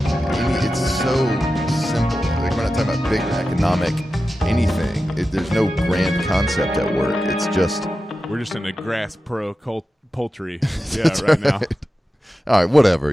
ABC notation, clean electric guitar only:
X:1
M:4/4
L:1/16
Q:1/4=110
K:Ebmix
V:1 name="Clean electric guitar" clef=bass
D,2 E, F,2 E,2 G, E,2 D,2 D, D,2 E,- | E, D, E,2 D,2 E, D,2 F,2 E, E,2 G,2 | E,2 F, z2 E,2 G, F,2 E,2 E, E,2 F,- | F, E, F,2 z2 F, E,2 F,2 E, E,2 G,2 |
E,2 z12 z2 | z16 |]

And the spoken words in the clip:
any. It's so simple. Like we're not talking about bigger economic anything. It, there's no grand concept at work. It's just We're just in a grass pro cult- poultry, yeah, right now. all right. Whatever.